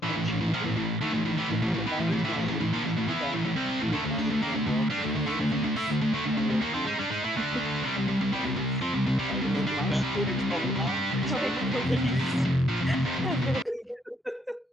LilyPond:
\new Staff \with { instrumentName = "Distorted electric guitar" } { \clef bass \time 4/4 \key a \phrygian \tempo 4 = 123 <a, e>16 <a, e>16 <a, e>16 <a, e>16 <bes, f>16 <a, e>16 <a, e>8 <d a>16 <a, e>16 <a, e>16 <a, e>16 <a, e>16 <a, e>16 <a, e>16 <e b>16 | <a, e>16 <a, e>16 <a, e>16 <a, e>16 <a, e>16 <a, e>16 <bes, f>16 <a, e>16 <a, e>16 <e b e'>8 <a, e>16 <a, e>16 <c g c'>8 <a, e>16 | <d a>16 <d a>16 <d a>16 <d a>16 <dis bes>16 <d a>16 <d a>8 <g d'>16 <d a>16 <d a>16 <d a>16 <d a>16 <d a>16 <d a>16 <a e'>16 | <d a>16 <d a>16 <d a>16 <d a>16 <d a>16 <d a>16 <dis bes>16 <f c'>16 <gis dis'>16 <g d'>16 <gis dis'>16 <a e'>16 <d a d'>4 |
<c g>16 <c g>16 <c g>16 <c g>16 <c g>16 <c g>16 <c g>8 <f c'>16 <c g>16 <c g>16 <c g>16 <c g>16 <c g>16 <c g>16 <g d'>16 | <c g>16 <c g>16 <c g>16 <c g>16 <c g>16 <c g>16 <c g>16 <c g>16 <c g>16 <g d' g'>8 <c g>16 <c g>16 <d a d'>8 <c g>16 | <f, c>16 <f, c>16 <f, c>16 <f, c>16 <f, c>16 <f, c>16 <f, c>8 <bes, f>16 <f, c>16 <f, c>16 <f, c>16 <f, c>16 <f, c>16 <f, c>16 <c g>16 | }